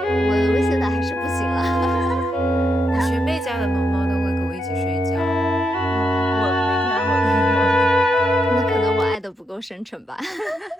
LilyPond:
<<
  \new Staff \with { instrumentName = "Clarinet" } { \time 4/4 \key fis \minor \tempo 4 = 53 aes''8 aes''4~ aes''16 r16 f''8 a''8 aes''4 | fis''8 a''8 b''8 a''4. e''8 fis''8 | }
  \new Staff \with { instrumentName = "Alto saxophone" } { \time 4/4 \key fis \minor ces''8 ces''4 ces''4 ces''4 ces''8 | r8 a''4 a''4 a''4 a''8 | }
  \new Staff \with { instrumentName = "Tenor saxophone" } { \time 4/4 \key fis \minor aes'8. r16 f'4 cis'8 r4. | r8 e'8 fis'4 b'4. a'8 | }
  \new Staff \with { instrumentName = "Bass clarinet" } { \clef bass \time 4/4 \key fis \minor f,4 f,4 f,4 f,4 | fis,4 fis,4 fis,4 fis,4 | }
>>